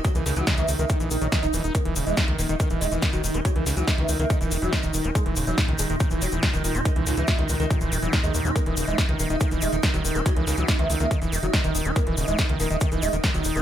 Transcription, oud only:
\new Staff \with { instrumentName = "Oud" } { \clef bass \time 4/4 \key ees \phrygian \tempo 4 = 141 ges16 ees16 ees16 ges16 ees16 fes16 ees16 bes16 ees16 ees16 ees16 des'16 ees16 ees'16 ees16 ees16 | bes16 ees16 ees16 aes16 r16 ees16 bes16 ees16 ees16 ees16 aes16 ees16 r16 ges16 ees16 ees16 | ges16 ees16 ees16 ges16 ees16 fes16 ees16 bes16 ees16 ees16 ees16 ges16 ees16 ees16 ees16 ees16 | aes16 bes,16 bes,16 ges16 bes,16 bes,16 aes16 bes,16 bes,16 bes,16 ges16 bes,16 bes,16 ees16 bes,16 bes,16 |
ees16 bes,16 bes,16 fes16 bes,16 ees16 bes,16 ees16 bes,16 bes,16 bes,16 ges16 bes,16 aes16 bes,16 bes,16 | bes16 ees16 ees16 aes16 ees16 ees16 bes16 ees16 ees16 ees16 aes16 ees16 ees16 ges16 ees16 ees16 | ges16 ees16 ees16 ges16 ees16 fes16 ees16 bes16 r16 ees16 ees16 ges16 ees16 ees16 ees16 ees16 | bes16 ees16 ees16 aes16 ees16 ees16 bes16 ees16 ees16 ees16 aes16 ees16 ees16 ges16 ees16 ees16 | }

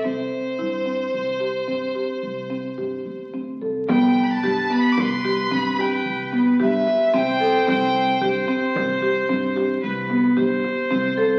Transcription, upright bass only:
\new Staff \with { instrumentName = "Upright bass" } { \clef bass \time 7/4 \key c \major \tempo 4 = 111 c,8 r8 g,4 c,4 g,4 c,4 g,8 e,8 d,8 c,8 | c,4 g,8 r8 c,4 g,4 c,4 g,8 r8 c,4 | c,4 g,8 r8 c,4 g,4 c,4 g,8 r8 c,4 | }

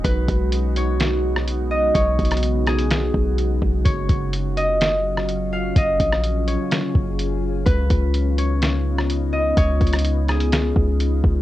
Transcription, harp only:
\new Staff \with { instrumentName = "Harp" } { \time 4/4 \key ces \lydian \tempo 4 = 126 b'4. cis''2 dis''8 | cis''4. gis'4. r4 | des''4. ees''2 f''8 | ees''4. des''2~ des''8 |
ces''4. des''2 ees''8 | des''4. aes'4. r4 | }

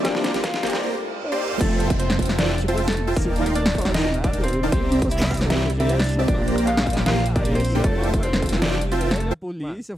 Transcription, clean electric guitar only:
\new Staff \with { instrumentName = "Clean electric guitar" } { \time 4/4 \key f \major \tempo 4 = 154 <d' d''>8. r16 <f' f''>8. r2 r16 | <a a'>8. r16 <c' c''>8. r16 <d' d''>8 r16 <c' c''>16 r16 <a a'>8 r16 | <bes bes'>8. r16 <d' d''>8. r16 <ees' ees''>8 r16 <d' d''>16 r16 <c' c''>8 r16 | <c' c''>8. r16 <e' e''>8. r16 <e' e''>8 r16 <e' e''>16 r16 <d' d''>8 r16 |
<d' d''>8. r16 <f' f''>8. r16 <f' f''>8 r16 <d' d''>16 r16 <c' c''>8 r16 | <a a'>8. r16 <c' c''>8. r16 <d' d''>8 r16 <c' c''>16 r16 <a a'>8 r16 | }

